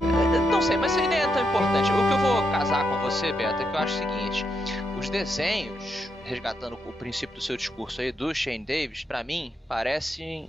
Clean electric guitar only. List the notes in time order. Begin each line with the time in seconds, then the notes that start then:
Already playing: G3
0.13 D4
0.50 B4
1.24 D4
1.60 G3
2.33 D4
2.70 B4
3.07 G4
3.44 D4
3.79 G3 B3 D4 G4
3.83 B4